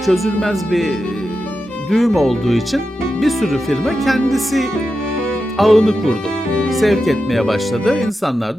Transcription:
0.00 0.31 C2 soft
0.00 0.12 C4 medium
0.00 0.31 E4 soft
0.00 0.31 G4 soft
0.00 0.31 A4 soft
0.00 0.72 A4 medium
0.13 0.37 A3 medium
0.33 0.77 D2 soft
0.33 0.81 G3 medium
0.33 0.78 D4 soft
0.33 0.78 F#4 soft
0.33 0.78 A4 soft
0.79 2.09 D2 soft
0.79 1.91 F#3 soft
0.79 2.10 D4 soft
0.79 2.10 F#4 soft
0.79 1.01 A4 soft
0.79 2.10 A4 soft
1.04 1.14 F#4 soft
1.15 1.25 G4 soft
1.25 1.48 A4 soft
1.46 1.69 D5 soft
1.70 1.91 C5 soft
1.92 2.02 A4 soft
2.01 2.12 B4 soft
2.12 2.99 B1 soft
2.12 2.21 D4 medium
2.12 2.99 D4 soft
2.12 2.99 F4 soft
2.12 4.78 G4 medium
2.12 2.99 G4 soft
2.35 2.39 B3 medium
2.46 2.51 C4 medium
2.56 2.64 D4 medium
2.78 2.86 G4 medium
2.99 3.85 C2 soft
2.99 3.85 C4 soft
2.99 3.86 E4 soft
2.99 3.09 F#4 medium
2.99 3.86 G4 soft
3.23 3.46 E4 medium
3.44 3.67 C4 medium
3.65 3.90 E4 medium
3.86 4.71 C#2 soft
3.86 4.71 A3 soft
3.86 4.13 C#4 medium
3.86 4.72 E4 soft
3.86 4.72 G4 soft
4.11 4.23 A3 medium
4.22 4.33 B3 medium
4.31 4.53 C#4 medium
4.54 4.77 F#4 medium
4.72 5.58 D2 medium
4.72 5.58 A3 soft
4.72 5.58 D4 soft
4.72 4.96 E4 medium
4.72 5.59 F#4 soft
4.77 5.62 F#4 medium
4.96 5.19 D4 medium
5.18 5.41 B3 medium
5.40 5.60 A3 medium
5.59 6.43 G2 medium
5.59 6.43 G3 soft
5.59 5.69 B3 medium
5.59 6.43 D4 medium
5.59 6.44 G4 soft
5.59 6.02 G4 medium
5.82 5.86 G3 medium
5.94 5.98 A3 medium
6.03 6.11 B3 medium
6.07 6.48 G4 medium
6.24 6.47 E4 medium
6.45 6.88 E2 soft
6.45 6.88 G3 soft
6.45 6.87 C4 soft
6.45 6.69 D4 medium
6.45 6.89 G4 soft
6.49 6.91 G4 medium
6.68 6.88 C4 medium
6.88 7.32 D2 soft
6.88 6.97 B3 medium
6.88 7.32 C4 soft
6.88 7.32 D4 soft
6.88 7.33 F#4 soft
6.88 7.35 C5 medium
7.10 7.18 A3 medium
7.31 8.10 G2 soft
7.31 8.10 G3 medium
7.31 8.10 B3 soft
7.31 8.10 D4 soft
7.31 8.10 G4 soft
7.36 7.75 B4 medium
7.80 8.03 B4 medium
8.02 8.10 G4 soft

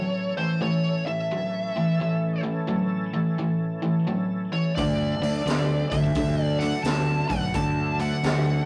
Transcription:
0.00 0.33 A2 medium
0.00 1.97 E3 medium
0.00 0.33 F#3 loud
0.00 1.97 A3 medium
0.00 1.97 C#4 medium
0.00 1.96 A4 medium
0.00 0.34 C#5 medium
0.37 0.60 A2 medium
0.37 0.60 E3 medium
0.37 0.61 C5 medium
0.61 1.02 A2 medium
0.61 1.03 E3 medium
0.61 1.04 C#5 medium
1.06 1.29 A2 medium
1.06 1.29 E3 medium
1.06 2.41 E5 medium
1.31 1.72 A2 medium
1.31 1.72 F#3 medium
1.76 1.98 A2 medium
1.76 1.99 E3 medium
1.97 2.41 A2 medium
1.97 4.73 E3 medium
1.97 4.73 A3 medium
1.97 4.73 C#4 medium
1.97 4.73 A4 medium
2.01 2.41 E3 medium
2.44 2.67 A2 medium
2.44 2.67 E3 medium
2.68 3.09 A2 medium
2.68 3.10 F#3 medium
3.14 3.36 A2 medium
3.14 3.36 E3 medium
3.38 3.79 A2 medium
3.38 3.79 E3 medium
3.82 4.05 A2 medium
3.82 4.05 E3 medium
4.07 4.48 A2 medium
4.07 4.48 F#3 medium
4.53 4.75 A2 medium
4.53 4.75 E3 medium
4.53 4.75 C#5 medium
4.75 5.14 D2 medium
4.75 5.18 D3 medium
4.75 7.51 F#3 medium
4.75 7.51 A3 medium
4.75 5.18 A3 medium
4.75 7.51 D4 medium
4.75 7.51 A4 medium
4.75 5.90 D5 medium
4.75 kick medium
4.75 open hi-hat medium
5.20 5.41 D2 medium
5.20 5.44 D3 medium
5.20 5.44 A3 medium
5.20 open hi-hat soft
5.46 5.83 D2 loud
5.46 5.87 D3 medium
5.46 5.87 B3 medium
5.46 snare loud
5.46 open hi-hat medium
5.90 6.12 D2 medium
5.90 6.14 D3 medium
5.90 6.14 A3 medium
5.90 6.44 E5 medium
5.90 kick medium
5.90 open hi-hat medium
6.04 kick medium
6.15 6.72 D2 medium
6.15 6.56 D3 medium
6.15 6.57 A3 medium
6.15 kick loud
6.15 open hi-hat medium
6.44 6.62 D5 medium
6.59 6.83 D3 medium
6.59 6.83 F#5 medium
6.59 open hi-hat soft
6.63 6.84 A3 medium
6.83 7.21 D2 medium
6.83 7.26 D3 medium
6.83 7.26 B3 medium
6.83 7.28 A5 loud
6.83 snare loud
6.83 open hi-hat medium
7.29 7.50 B1 medium
7.29 7.52 D3 medium
7.29 7.52 A3 medium
7.29 7.54 F#5 loud
7.29 kick medium
7.29 open hi-hat soft
7.54 8.11 D2 medium
7.54 7.95 D3 medium
7.54 8.65 F#3 medium
7.54 8.65 A3 medium
7.54 7.95 A3 medium
7.54 8.65 D4 medium
7.54 8.65 A4 medium
7.54 8.00 A5 loud
7.54 kick medium
7.54 open hi-hat medium
7.99 8.21 D3 medium
7.99 8.21 A3 medium
7.99 8.65 F#5 medium
7.99 open hi-hat soft
8.23 8.60 D2 loud
8.23 8.64 D3 medium
8.23 8.64 B3 medium
8.23 snare loud
8.23 open hi-hat medium

